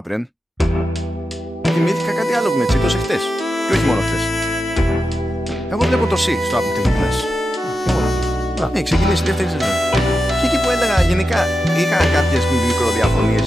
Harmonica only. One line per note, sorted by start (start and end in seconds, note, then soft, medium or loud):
1.67 2.73 B4 medium
2.71 3.04 G4 medium
3.09 3.43 G4 medium
3.41 5.43 E4 medium
5.86 6.90 B4 medium
6.88 7.20 A4 medium
7.22 7.59 A4 medium
7.57 8.89 F#4 medium
9.62 9.98 E5 medium
9.97 10.33 D5 medium
10.31 11.30 E5 medium
11.36 11.67 D5 medium
11.68 12.37 D5 medium
12.36 13.45 B4 medium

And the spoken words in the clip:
πριν, θυμήθηκα κάτι άλλο που με τσίτωσε χτες. Και όχι μόνο χτες. Εγώ βλέπω το C στο Apple TV Plus. και εγώ το βλέπω. Έχει ξεκινήσει η δεύτερη σεζόν. Και εκεί που έλεγα γενικά είχα κάποιες μικροδιαφωνίες